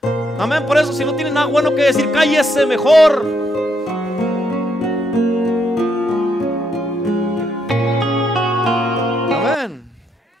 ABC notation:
X:1
M:6/8
L:1/8
Q:3/8=63
K:Bbm
V:1 name="Clean electric guitar"
z6 | z6 | z6 | z6 |
D A G F2 D |]
V:2 name="Nylon-string guitar"
[B,,c] D F c D c | [A,c] E A c E c | [G,G] B, D G B, G | [F,F] A, D F A, F |
B,, D2 B, c F |]